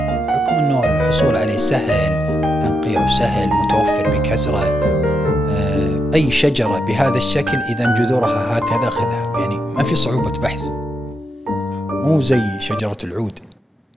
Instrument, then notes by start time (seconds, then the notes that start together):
grand piano
Already playing: D2 D#5 F5
0.08 A#3 F4 F5
0.28 F#5
0.48 A#3 F4 F5
0.83 D#2 D#5
1.00 B4
1.19 A#3 D#4 F#4 C#5
1.57 A#3 D#4 F#4
1.89 D#2 D#5
2.28 A#3 D#4 G4
2.43 G5
2.63 A#3 D#4 G4
2.96 C2 G#5
3.34 G#3 D#4 G#4
3.51 A#5
3.70 G#3 D#4 G#4 G#5
3.87 D#5
4.05 D2 C5
4.45 A3 D4 F#4
4.61 D5
4.82 D#2 G3 A#3 C5
4.86 G4
5.03 A#4
5.25 D2 A4
5.75 A3 D4 F#4
6.23 A3 D4 F#4
6.66 G2 A#4 A#5
7.06 D4 A#4 D5 D6
7.47 G5 G6
7.85 A2 F#5 F#6
8.23 D4 A4 D5 D6
8.62 C6
8.70 A#5
8.75 C5 C6
8.96 A#2 A#4 A#5
9.34 D4 G4 D5 D6
9.76 C3 A3 D#4 A4 C5 C6
10.17 D2 A#4 A#5
10.60 D4 F#4 A4 A5
11.46 G2 A#4 A#5
11.89 D4 G4 D5 D6
12.32 G5 G6
12.71 A2 D5 D6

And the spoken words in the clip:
بحكم أنه الحصول عليه سهل تنقيعه سهل متوفر بكثرة آه، أي شجرة بهذا الشكل إذا جذورها هكذا خذها. يعني ما في صعوبة بحث. مو زي شجرة العود.